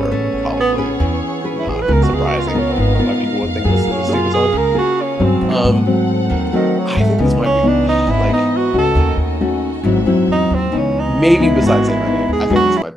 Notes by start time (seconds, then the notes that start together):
Already playing: G#1 A3 C#4 G#4 B4
0.11 A1 A3 B3 G#4 C#5
0.33 A1
0.60 B3
0.78 C#4 G#4 B4
1.00 E2 E3
1.44 C#4 G#4 B4
1.59 E4
1.67 A1 G#4
1.81 B4
1.88 C#2 C#3 B3 F4 A#4 D#5 F5
1.92 A#4
2.03 F#4
2.11 C#2 G#4
2.27 F#4
2.38 F4
2.48 D#4
2.54 B3 C#4 F4 A#4
2.71 C4
2.76 G#1 G#2
2.81 B3
2.94 D#3
2.99 B3 F4 A#4
3.42 F2
3.64 F#2 F#3 A#3 F4 G#4
3.69 A#3
3.87 F#2
3.91 C#4
4.08 A#3 F4 G#4
4.13 F4
4.33 G#4
4.53 C#2 C#3
4.57 A#4
4.74 A#3 F4 G#4
4.78 F#4
5.02 C#4
5.19 G2 F#3 C4
5.23 C4
5.41 G#2 C4 A4 F#5
5.64 G#2
5.86 F#3 A3 C4
6.30 D#2 D#3
6.53 D#3 F#3 A3 C4
6.79 F#3
6.96 G#2 A3
7.18 C#2 C#3 E3 B3 D#4 D#5
7.40 C#2
7.45 C#4
7.63 E3 B3 D#4
7.68 D4
7.89 D#4
8.07 G#1 G#2 E4
8.29 E3 B3 D#4
8.33 D#4
8.57 F#4
8.73 C#2 A3 C#4 F#4
8.78 A4
8.95 D#2 D#3 C#4 F#4
9.17 D#2
9.41 A3 C#4 F#4
9.84 G#1 G#2 F#3 C4 E4 E5
10.06 F#2 F#3 C4 E4
10.27 E2
10.32 D#4
10.50 D#2 C4
10.72 C#2 C#3 E3 G#3 B3 D#4
10.77 C#4
10.99 D#4
11.17 C#2
11.39 E3 B3 D#4 E4
11.61 G#1 G#2
11.66 F#4
11.89 E4
12.06 E3 B3 D#4
12.28 D#2
12.33 G#4
12.49 E2 E3 F#3 G#3 D4 F#4
12.56 F#4
12.77 E4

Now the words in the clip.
are probably not surprising why people would think this is a stupid song. Um, I think this might be like maybe besides "Say My Name," I think this might